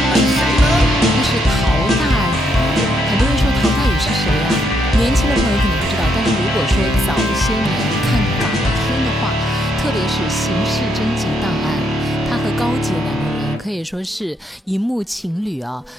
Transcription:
Already playing: C3 G3 C4 G4 C5
0.04 D4
0.14 C2 C3 G3 C4 G4 C5, snare, crash
0.36 C2 C4 D4 G4 C5, crash
0.48 snare
0.57 D1 D2 A2 D3 A3 F4, kick, crash
0.79 D2 A2 D3 A3 F4, kick, crash
1.00 D1 A2 D3 A3 F4, snare, crash
1.23 D1 D3 A3 F4, crash
1.45 C2 C3 G3 C4 G4 C5, kick, open hi-hat
1.67 C2 G3, kick
1.88 C2 G3 C4 G4 C5, snare, open hi-hat
2.10 G1 C4 G4 C5, kick
2.32 F1 F2 C3 F3 A3 C4 E4, open hi-hat
2.54 F3 A3 C4 E4, kick
2.75 D1 F2 C3 F3 A3 C4 E4, snare, open hi-hat
2.98 E4
3.18 C2 C3 G3 C4 G4 C5, kick, open hi-hat
3.41 C2 G3, kick
3.62 C2 G3 C4 G4 C5, snare, open hi-hat
3.84 C2 C4 G4 C5, kick
4.06 G1 G2 D3 G3 B3 D4 G4, open hi-hat
4.28 G3 B3 D4 G4, kick
4.49 G1 G2 D3 G3 B3 D4 G4, snare, open hi-hat
4.71 B1 G4
4.92 C2 C3 G3 C4 G4 C5, kick, open hi-hat
5.15 C2 G3, kick
5.36 C2 G3 C4 G4 C5, snare, open hi-hat
5.57 C2 C4 G4 C5, kick
5.79 F1 F2 C3 F3 A3 C4 E4, open hi-hat
6.01 F3 A3 C4 E4, kick
6.24 D1 F2 C3 F3 A3 C4 E4, snare, open hi-hat
6.48 E4
6.70 C2 C3 G3 C4 G4 C5, kick, open hi-hat
6.94 C2 G3, kick
7.16 C2 G3 C4 G4 C5, snare, open hi-hat
7.39 F1 C4 G4 C5, kick
7.63 G1 G2 D3 G3 B3 D4 G4, high tom
7.78 snare
7.88 G3 B3 D4 G4, snare
8.02 mid tom
8.13 G1 G2 D3 G3 B3 D4 G4, kick
8.27 mid tom
8.38 G1 G4, snare
8.53 snare
8.64 D1 D2 A2 D3 A3 E4, kick, floor tom, splash

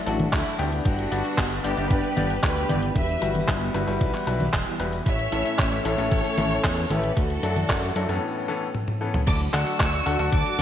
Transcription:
Already playing: E3 A3 D4 F#4
0.06 A1 F#3 D4 E4 F#4 A4, closed hi-hat
0.20 closed hi-hat, high conga
0.33 D2 A3 E4, kick, clap, closed hi-hat
0.46 closed hi-hat
0.59 D2 G2 B3 D4 G4 G5, closed hi-hat
0.72 closed hi-hat
0.85 G1 D3 G3 B3 D4 F#4 B4, kick, closed hi-hat
0.99 closed hi-hat
1.11 G1 G2 G3 B3 D4 D5, closed hi-hat
1.25 closed hi-hat
1.38 G1, kick, clap, closed hi-hat
1.51 closed hi-hat
1.64 G1 G2 B3 D4 E4 G4 D5, closed hi-hat
1.77 G1 G2 B3 D4 G4 D5, closed hi-hat
1.90 G1 G4 B4, kick, closed hi-hat
2.04 closed hi-hat
2.17 G1 G2 B3 D4 G4 D5, closed hi-hat, high conga
2.30 closed hi-hat
2.43 D2 G4 B4, kick, clap, closed hi-hat
2.56 closed hi-hat
2.69 G1 E3 B3 D4 G4 D5, closed hi-hat, high conga
2.83 closed hi-hat
2.95 E1 E3 B3 F#4 B4 E5, kick, closed hi-hat
3.09 closed hi-hat
3.22 G1 G3 E4 F#4 B4, closed hi-hat
3.35 closed hi-hat, high conga
3.48 G1, kick, clap, closed hi-hat
3.61 closed hi-hat
3.74 G1 G3 E4 F#4 B4, closed hi-hat
3.88 G1 G3 E4 F#4 B4, closed hi-hat
4.01 B1, kick, closed hi-hat
4.14 clap, closed hi-hat
4.27 B1 G3 E4 F#4 B4, closed hi-hat
4.40 closed hi-hat, high conga
4.53 E1, kick, clap, closed hi-hat
4.66 closed hi-hat
4.80 E1 G3 E4 F#4 B4, closed hi-hat
4.93 closed hi-hat
5.06 A1 A3 C#4 A4 C#5 E5, kick, closed hi-hat
5.19 closed hi-hat
5.32 A1 A2 C#4 E4 A4 E5, closed hi-hat
5.46 closed hi-hat
5.59 A1, kick, clap, closed hi-hat
5.72 closed hi-hat
5.85 A1 A2 C#4 E4 A4 C#5 E5, closed hi-hat
5.98 A1 A2 C#4 E4 A4 E5, closed hi-hat
6.11 A1, kick, closed hi-hat
6.25 closed hi-hat
6.38 A1 A2 C#4 E4 A4 E5, closed hi-hat, high conga
6.51 closed hi-hat
6.64 E2, kick, clap, closed hi-hat
6.77 closed hi-hat
6.90 A1 C#4 E4 G4 A4 B4 E5, closed hi-hat, high conga
7.04 closed hi-hat
7.17 D2 D4 F#4 A4, kick, closed hi-hat
7.30 closed hi-hat
7.43 F#2 F#3 D4 E4 A4, closed hi-hat
7.56 closed hi-hat, high conga
7.69 F#2, kick, clap, closed hi-hat
7.83 closed hi-hat
7.96 F#2 F#3 D4 E4 A4, closed hi-hat
8.09 F#2 A2 E3 B3 C#4 A4, closed hi-hat
8.48 A2 E3 B3 C#4 A4
8.75 high tom
8.88 high tom
9.01 E3 B3 C#4 A4
9.14 mid tom
9.27 D2 D3 F#3 A3 F#4 A5 D6, kick, closed hi-hat, crash
9.40 closed hi-hat
9.53 D2 D3 D4 F#4 A4 F#5 C#6 E6, clap, open hi-hat
9.67 closed hi-hat
9.80 D2, kick, clap, closed hi-hat
9.93 closed hi-hat
10.06 D2 D3 D4 F#4 A4 F#5, open hi-hat
10.19 D2 D3 D4 F#4 A4 F#5, closed hi-hat
10.32 D2 A5 D6, kick, closed hi-hat
10.46 closed hi-hat
10.59 D4

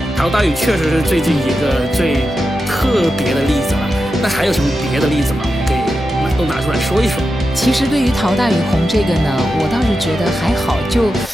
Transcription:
Already playing: C3 G3 C4 E4 G4 C5 D5
0.16 C2 G3 C4 E4 C5, kick, ride
0.39 C4 E4 G4, kick, ride
0.60 C2 C3 G3 C4 E4 G4 C5, snare, ride
0.83 C2 C4 E4 G4 C5, ride
1.03 G1 G2 D3 G3 B3 D4 G4 B4 D5, kick, ride
1.26 G1 G3 B3 D4 G4 B4, ride
1.30 C5
1.38 D5
1.49 G1 G2 D3 G3 B3 D4 G4 B4, snare, ride
1.70 B3 D4 B4 E5, kick, ride
1.74 G3
1.93 G1 G3 B3 D4 B4, kick, ride
2.14 G3 B3 D4 G4 E5, kick, ride
2.37 G1 G2 D3 G3 B3 D4 G4 B4 G5, snare, ride
2.57 G1 B3 D4 G4 B4 F#5, ride
2.62 G3
2.81 G1 G2 D3 G3 B3 D4 G4 B4 E5, kick, ride
3.02 G1 G3 B3 D4 G4 B4 E5, ride
3.25 G1 G2 D3 G3 B3 D4 G4 B4, snare, ride
3.47 G3 B3 D4 B4 D5, kick, ride
3.69 G1 G3 B3 D4 B4, kick, ride
3.89 G3 B3 D4 G4, kick, ride
4.13 G1 G2 D3 G3 B3 D4 G4 B4, snare, ride
4.33 G1 D4 G4 B4, ride
4.37 G3 B3
4.54 C2 C3 E3 G3 C4 E4 G4 C5 E5, kick, crash
4.79 C2 G3 C4 E4 G4, ride
4.87 C5
5.00 C2 C3 E3 G3 C4 E4 G4, snare, ride
5.18 G4 D5, kick, ride
5.23 C4 E4
5.40 C2 G3 C4 E5, kick, ride
5.45 E4 G4
5.61 G5
5.65 G3 E4 G4, kick, ride
5.87 C2 C3 E3 G3 C4 E4 G4, snare, ride
6.09 C2 G3 C4 E4 G4, ride
6.29 C2 C3 E3 G3 C4 E4 G4 F#5, kick, ride
6.51 C2 G3 E4 G4 E5, ride
6.55 C4
6.74 C2 C3 E3 G3 C4 E4 G4, snare, ride
6.95 G4 D5, kick, ride
7.00 C4 E4
7.18 C2 G3 C4 E4 C5, kick, ride
7.22 G4
7.40 G3 E4 G4, kick, ride
7.62 C2 C3 E3 G3 C4 E4 G4, snare, ride
7.85 A1 G3 C4 E4 G4, ride
8.06 G1 G2 D3 G3 B3 D4 G4 B4 D5, kick, ride
8.12 B4
8.28 G1 G3 B3 D4 G4, ride
8.42 D5
8.50 G1 G2 D3 G3 B3 D4 G4, snare, ride
8.66 D5
8.72 G3 B3 D4 G4 E5, kick, ride
8.94 G1 G3 B3 D4 G4, kick, ride
9.16 G3 B3 D4 G4 E5, kick, ride
9.38 G1 G2 D3 G3 B3 D4 G4 G5, snare, ride
9.60 G1 G3 B3 D4 G4 F#5, ride
9.82 G1 G2 D3 G3 B3 D4 G4 A4 E5, kick, ride
10.04 G1 G3 B3 D4 G4 D5, ride
10.26 G1 G2 D3 G3 B3 D4 G4, snare, ride
10.48 G3 B3 D4 G4, kick, ride
10.70 G1 G3 B3 D4, kick, ride
10.74 G4
10.92 G3 B3 D4 G4, kick, ride
11.13 G1 G2 D3 G3 B3 D4 G4, snare, ride

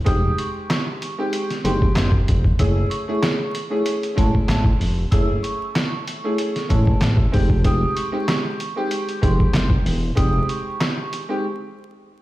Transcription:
0.04 F1 G#3 C4 D#4 G4 D#6, kick, closed hi-hat
0.38 C#6, closed hi-hat
0.70 snare, clap, closed hi-hat
1.02 closed hi-hat
1.18 G#3 C4 D#4 G4
1.33 closed hi-hat
1.50 snare, closed hi-hat
1.64 F#1 G#3 C4 D#4 G4 C6, closed hi-hat
1.82 kick
1.96 F#1, snare, clap, closed hi-hat
2.12 kick
2.28 F1, kick, closed hi-hat
2.44 kick
2.58 F#1 A3 C#4 E4 G#4 E6, kick, closed hi-hat
2.90 C#6, closed hi-hat
3.08 A3 C#4 E4 G#4
3.23 snare, clap, closed hi-hat
3.55 closed hi-hat
3.70 A3 C#4 E4 G#4
3.86 closed hi-hat
4.03 closed hi-hat
4.15 A1 G#3 A3 C#4 E4 A5, kick, closed hi-hat
4.35 kick
4.49 A1, snare, clap, closed hi-hat
4.65 kick
4.80 F1, open hi-hat
5.11 F#1 A3 C#4 E4 G#4 E6, kick, closed hi-hat
5.43 C#6, closed hi-hat
5.75 snare, clap, closed hi-hat
6.07 closed hi-hat
6.24 A3 C#4 E4 G#4
6.38 closed hi-hat
6.56 snare, closed hi-hat
6.69 A1 G#3 A3 C#4 E4 A5, kick, closed hi-hat
6.87 kick
7.01 A1, snare, clap, closed hi-hat
7.17 kick
7.32 F1 G#3 C4 D#4 G4, kick, open hi-hat
7.50 kick
7.64 G#3 C4 D#4 G4 D#6, kick, closed hi-hat
7.95 C#6, closed hi-hat
8.12 G#3 C4 D#4 G4
8.28 snare, clap, closed hi-hat
8.60 closed hi-hat
8.76 G#3 C4 D#4 G4
8.91 closed hi-hat
9.09 closed hi-hat
9.21 F1 G#3 C4 D#4 G4 C6, kick, closed hi-hat
9.40 kick
9.54 F#1, snare, clap, closed hi-hat
9.70 kick
9.86 E1, open hi-hat
10.15 F1 G#3 C4 D#4 G4 D#6, kick, closed hi-hat
10.49 C#6, closed hi-hat
10.81 snare, clap, closed hi-hat
11.13 closed hi-hat
11.29 G#3 C4 D#4 G4

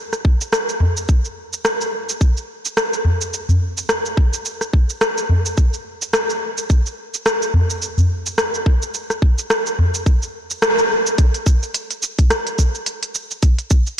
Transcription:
0.13 cross-stick, cabasa
0.25 kick
0.41 cabasa
0.53 cross-stick, cabasa
0.69 cabasa
0.80 udu
0.97 cabasa
1.09 kick, cabasa
1.25 cabasa
1.53 cabasa
1.65 cross-stick, cabasa
1.81 cabasa
2.09 cabasa
2.21 kick, cabasa
2.37 cabasa
2.65 cabasa
2.77 cross-stick, cabasa
2.93 cabasa
3.05 udu
3.21 cabasa
3.34 cabasa
3.49 udu, cabasa
3.78 cabasa
3.89 cross-stick, cabasa
4.05 cabasa
4.17 kick
4.33 cabasa
4.45 cabasa
4.61 cross-stick, cabasa
4.73 kick
4.90 cabasa
5.01 cross-stick, cabasa
5.18 cabasa
5.29 udu
5.46 cabasa
5.57 kick, cabasa
5.74 cabasa
6.02 cabasa
6.13 cross-stick, cabasa
6.30 cabasa
6.58 cabasa
6.70 kick, cabasa
6.86 cabasa
7.14 cabasa
7.26 cross-stick, cabasa
7.42 cabasa
7.54 udu
7.70 cabasa
7.82 cabasa
7.98 udu, cabasa
8.26 cabasa
8.38 cross-stick, cabasa
8.54 cabasa
8.66 kick
8.82 cabasa
8.94 cabasa
9.10 cross-stick, cabasa
9.22 kick
9.38 cabasa
9.50 cross-stick, cabasa
9.66 cabasa
9.79 udu
9.95 cabasa
10.06 kick, cabasa
10.22 cabasa
10.50 cabasa
10.62 cross-stick, cabasa
10.79 cabasa
11.07 cabasa
11.18 kick, closed hi-hat, cabasa
11.34 closed hi-hat, cabasa
11.46 kick, cabasa
11.63 cabasa
11.74 closed hi-hat, cabasa
11.91 closed hi-hat, cabasa
12.03 cabasa
12.19 kick, closed hi-hat, cabasa
12.30 cross-stick, closed hi-hat, cabasa
12.47 closed hi-hat, cabasa
12.59 kick, cabasa
12.75 cabasa
12.86 closed hi-hat, cabasa
13.03 closed hi-hat, cabasa
13.15 cabasa
13.31 cabasa
13.43 kick, closed hi-hat, cabasa
13.59 closed hi-hat, cabasa
13.71 kick, cabasa
13.87 cabasa

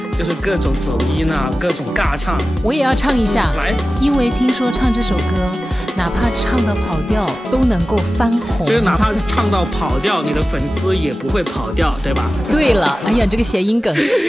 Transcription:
Already playing: A3 E4 G#4 E6
0.05 cross-stick
0.13 kick, snare, closed hi-hat
0.21 F#3 A3 E4 A4, cross-stick
0.30 snare, closed hi-hat
0.39 kick, closed hi-hat
0.45 E3 G3 D4, closed hi-hat
0.50 G4
0.57 B1, closed hi-hat
0.65 E1 G3 F#5 D6, kick, closed hi-hat
0.74 snare, closed hi-hat
0.82 snare, closed hi-hat
0.90 E2 E3 G3 D4
0.94 F#4
1.00 snare, closed hi-hat
1.09 snare, high bongo
1.17 B1, kick, closed hi-hat
1.26 snare
1.35 E1, closed hi-hat
1.51 E3 G3 D4 G4, kick, closed hi-hat
1.61 snare
1.69 snare, closed hi-hat
1.79 cross-stick, closed hi-hat
1.86 E3 G3 D4 F#4, closed hi-hat
1.96 E1, closed hi-hat, high bongo
2.04 kick, closed hi-hat
2.14 closed hi-hat
2.22 snare, closed hi-hat
2.29 E2 E3 G3 D4
2.33 F#4
2.39 snare, closed hi-hat
2.48 closed hi-hat
2.57 B1, kick, cross-stick, closed hi-hat
2.74 closed hi-hat
2.84 cross-stick
2.91 E3 G3 D4 G4, kick, snare, closed hi-hat
3.01 D1, cross-stick
3.09 B3, snare, closed hi-hat
3.18 kick, closed hi-hat
3.25 E3 G3 D4 F#4, closed hi-hat
3.36 closed hi-hat
3.44 E1 D4, kick, closed hi-hat
3.53 snare, closed hi-hat
3.61 A4, snare, closed hi-hat
3.68 E2 E3 G3 D4
3.73 F#5
3.79 G4, snare, closed hi-hat
3.88 snare, high bongo
3.96 B1, kick, closed hi-hat
4.06 snare
4.14 E1 F#4, closed hi-hat
4.30 E3 G3 D4 G4, kick, closed hi-hat
4.40 snare
4.48 snare, closed hi-hat
4.58 cross-stick, closed hi-hat
4.65 E3 G3 D4 F#4, closed hi-hat
4.75 E1, closed hi-hat, high bongo
4.84 kick, closed hi-hat
4.93 closed hi-hat
5.01 snare, closed hi-hat
5.08 E2 E3 G3 D4
5.13 F#4
5.18 snare, closed hi-hat
5.27 closed hi-hat, high bongo
5.36 B1, kick, cross-stick, closed hi-hat
5.53 closed hi-hat
5.63 cross-stick, snare
5.71 kick, snare, closed hi-hat
5.79 E3 G3 D4 G4, cross-stick, closed hi-hat
5.88 B3, snare, closed hi-hat
5.97 kick, snare, closed hi-hat, high bongo
6.04 F#3 A3 E4 A4, closed hi-hat
6.15 A1, snare, closed hi-hat, high bongo
6.22 F#1 F#3 A3 C#4 E4 G#4 G#5 E6, kick, closed hi-hat, crash
6.32 snare, closed hi-hat
6.40 G#4, snare, closed hi-hat
6.47 F#2 F#3 A3 E4
6.52 G#4
6.58 snare, closed hi-hat
6.67 snare, closed hi-hat, high bongo
6.75 C#2 G#4, closed hi-hat
6.85 snare
6.93 F#1, closed hi-hat
7.09 F#3 A3 E4 F#4 A4, kick, closed hi-hat
7.20 snare
7.28 snare, closed hi-hat
7.36 cross-stick, closed hi-hat
7.44 F#3 A3 E4 G#4, closed hi-hat
7.55 F#1, high bongo
7.63 C#4, kick, closed hi-hat
7.72 closed hi-hat
7.80 kick, closed hi-hat
7.87 F#2 F#3 A3 E4
7.92 G#4
7.97 snare, closed hi-hat
8.06 closed hi-hat
8.14 C#2, cross-stick, closed hi-hat
8.32 closed hi-hat
8.42 cross-stick
8.49 F#3 A3 E4 A4, kick, snare, closed hi-hat
8.59 cross-stick
8.67 B3, snare, closed hi-hat
8.76 kick, closed hi-hat
8.84 F#3 A3 E4 G#4, closed hi-hat
8.94 B1, closed hi-hat
9.02 F#1 C#4, kick, closed hi-hat
9.12 snare, closed hi-hat
9.19 G#4, snare, closed hi-hat
9.26 F#2 F#3 A3 E4
9.31 G#4
9.37 snare, closed hi-hat
9.46 snare, closed hi-hat, high bongo
9.54 C#2 G#4, closed hi-hat
9.63 snare
9.72 F#1 F#4, closed hi-hat
9.88 F#3 A3 E4 A4, kick, closed hi-hat
9.98 snare
10.06 snare, closed hi-hat
10.16 cross-stick, closed hi-hat
10.23 F#3 A3 E4 G#4, closed hi-hat
10.33 F#1, high bongo
10.41 kick, closed hi-hat
10.51 closed hi-hat
10.59 kick, closed hi-hat
10.66 F#2 F#3 A3 E4
10.71 G#4
10.76 snare, closed hi-hat
10.86 closed hi-hat
10.93 C#2, cross-stick, closed hi-hat
11.12 closed hi-hat
11.21 cross-stick
11.28 F#3 A3 E4 A4, kick, snare, closed hi-hat
11.38 cross-stick
11.46 snare, closed hi-hat
11.56 kick, closed hi-hat, high bongo
11.63 F#3 A3 E4 G#4, closed hi-hat
11.73 B1, closed hi-hat
11.81 E1 G3 F#5 D6, kick, closed hi-hat
11.91 snare, closed hi-hat
11.98 snare, closed hi-hat
12.06 E2 E3 G3 D4
12.10 F#4
12.16 snare, closed hi-hat
12.25 snare, closed hi-hat, high bongo
12.34 B1, closed hi-hat
12.43 snare
12.51 E1, closed hi-hat
12.67 E3 G3 D4 G4, kick, closed hi-hat
12.78 snare
12.86 snare, closed hi-hat
12.95 cross-stick, closed hi-hat
13.02 E3 G3 D4 F#4, closed hi-hat
13.13 E1, high bongo
13.21 kick, closed hi-hat
13.30 closed hi-hat
13.37 kick, closed hi-hat
13.45 E2 E3 G3 D4
13.50 F#4

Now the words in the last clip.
就是各种走音啊，各种尬唱。我也要唱一下，来，因为听说唱这首歌，哪怕唱到跑调都能够翻红，就是哪怕唱到跑调，你的粉丝也不会跑掉，对吧？对了，哎呀，这个谐音梗，